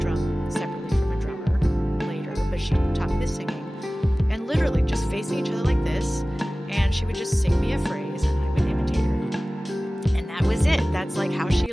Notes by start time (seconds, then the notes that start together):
Already playing: F1 D3 G3 C4 F4 A4
0.16 tambourine
0.55 A4, cross-stick
0.89 A1 G4, kick, cross-stick, tambourine
1.28 F4
1.47 kick
1.61 A1 D3 G3 C4 F4 A4, kick, tambourine
2.00 A4, cross-stick
2.31 G#4
2.35 F#1 A4, tambourine
2.71 F1 D3 G3 C4 F4 A4, kick
3.08 F1 A4, tambourine
3.48 cross-stick
3.82 G4, tambourine
4.03 kick
4.20 kick
4.54 D3 G3 C4 F4 A4 C5, kick, tambourine
4.75 A1, kick
4.93 A#4, cross-stick
5.27 D3 G3 C4 F4 A4 C5, tambourine
5.65 A#1 D3 G3 C4 F4 A#4, kick, closed hi-hat
6.01 closed hi-hat, tambourine
6.39 A#4, cross-stick, closed hi-hat
6.73 A4, closed hi-hat, tambourine
6.77 F1, kick, cross-stick
7.13 G4, closed hi-hat
7.32 kick
7.47 F1 C3 G3 C4 F4 A#4, kick, tambourine
7.52 D3, closed hi-hat
7.86 A#4, cross-stick, closed hi-hat
8.22 C#2 A#4, closed hi-hat, tambourine
8.57 C2 D3 G3 A#3 C4 F4, kick, closed hi-hat
8.94 C2 A4, closed hi-hat, tambourine
9.32 cross-stick, closed hi-hat
9.65 closed hi-hat, tambourine
9.69 G4
10.05 kick, closed hi-hat
10.40 D3 G3 C4 F4 A4 C5, kick, tambourine
10.45 closed hi-hat
10.60 D#2, kick
10.78 A#4, cross-stick, closed hi-hat
11.14 D3 G3 C4 F4 G4 C5, closed hi-hat, tambourine
11.50 F1 D3 G3 C4 F4 G4 A4, kick, closed hi-hat
11.60 A4